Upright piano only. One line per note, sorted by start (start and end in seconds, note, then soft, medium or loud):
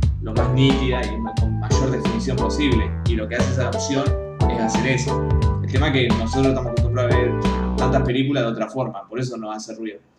0.35 0.79 B3 medium
0.35 0.79 E4 medium
0.35 0.80 A4 medium
0.35 0.81 C#5 medium
0.70 0.92 G5 medium
0.92 1.25 B5 medium
1.26 1.58 G5 medium
1.70 2.13 A3 medium
1.70 2.14 D4 medium
1.70 2.15 G4 medium
1.70 2.15 B4 medium
2.37 2.81 A3 medium
2.37 2.81 D4 medium
2.37 2.82 G4 medium
2.37 2.83 B4 medium
3.40 3.61 C#5 medium
3.62 3.73 B4 medium
3.74 3.95 A4 medium
3.74 3.95 E5 medium
3.96 4.28 G4 medium
3.96 4.07 D5 medium
4.08 4.39 D5 medium
4.40 4.83 F#3 medium
4.40 4.84 B3 medium
4.40 4.84 E4 medium
4.40 4.85 A4 medium
4.40 4.62 F#5 medium
4.64 4.75 G5 medium
4.75 5.07 A5 medium
5.07 5.50 A3 medium
5.07 5.51 D4 medium
5.07 5.52 G4 medium
5.07 5.40 A5 medium
5.11 5.52 B4 medium
6.11 6.31 B5 medium
6.33 6.44 G5 medium
6.45 6.65 E5 medium
6.67 6.99 D5 medium
7.10 7.62 A3 medium
7.10 7.62 D4 medium
7.10 7.63 G4 medium
7.10 7.64 B4 medium
7.77 8.08 A3 medium
7.77 8.08 D4 medium
7.77 8.08 G4 medium
7.77 8.08 B4 medium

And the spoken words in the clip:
lo más nítida y con mayor definición posible, y lo que hace esa opción es hacer eso. El tema es que nosotros estamos acostumbrados a ver tantas películas de otra forma, por eso nos hace ruido.